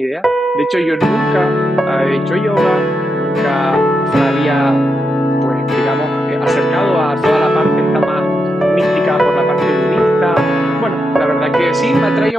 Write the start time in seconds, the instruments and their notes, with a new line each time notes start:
0.24 grand piano B4
1.00 steel-string acoustic guitar D3 E3 A3, grand piano D3 F#3 A3 A4, tonewheel organ D3 F#3 E4 A4
1.05 steel-string acoustic guitar D4 F#4
1.78 grand piano C#5
2.57 steel-string acoustic guitar E3 A3 D4 F#4, grand piano B4
3.35 steel-string acoustic guitar E3 A3 D4 F#4
3.73 grand piano A4
4.12 steel-string acoustic guitar C#3 E3 B3, tonewheel organ C#3 B3, grand piano C#3 E3 C#4
4.17 steel-string acoustic guitar C#4 A4
5.68 steel-string acoustic guitar E3 B3 C#4 A4
6.46 steel-string acoustic guitar E3 B3 C#4 A4, grand piano B4
7.23 steel-string acoustic guitar D3 E3 A3, tonewheel organ D3 F#3, grand piano A4
7.27 steel-string acoustic guitar D4 F#4
7.64 grand piano D3 F#3 A3
8.03 grand piano C#5
8.61 grand piano D5
8.80 steel-string acoustic guitar E3 A3 D4 F#4
9.20 grand piano B4
9.58 steel-string acoustic guitar E3 A3 D4 F#4
9.98 grand piano A4
10.36 steel-string acoustic guitar C#3 E3 B3 C#4 A4, grand piano C#3 E3 C#4 C#5, tonewheel organ C#3 B3 A4
11.15 grand piano C#5
11.53 steel-string acoustic guitar B3 C#4 A4, grand piano B4
11.93 grand piano C#3 E3 C#4, steel-string acoustic guitar E3 B3 C#4 A4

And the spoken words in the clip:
idea. De hecho yo nunca he hecho yoga, nunca me había, pues digamos, eh, acercado a toda la parte esta más mística por la parte budista. Bueno, la verdad que sí, me atraía